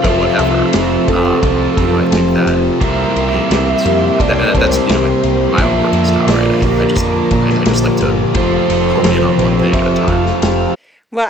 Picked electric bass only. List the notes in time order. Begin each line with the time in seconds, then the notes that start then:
0.05 F1
0.39 C2
0.74 F1
1.08 F1
1.43 C2
1.77 F2
2.12 F1
2.46 F1
2.81 C2
3.16 C2
3.50 C2
3.86 F2
4.20 C2
4.55 C2
4.90 C2
5.24 C2
5.58 A#1
5.93 F2
6.27 A#1
6.62 A#1
6.97 F2
7.32 A#2
7.66 A#1
8.01 G1
8.35 F1
8.69 F1
9.04 F1
9.38 A#1
9.73 F1
10.08 F1
10.42 F1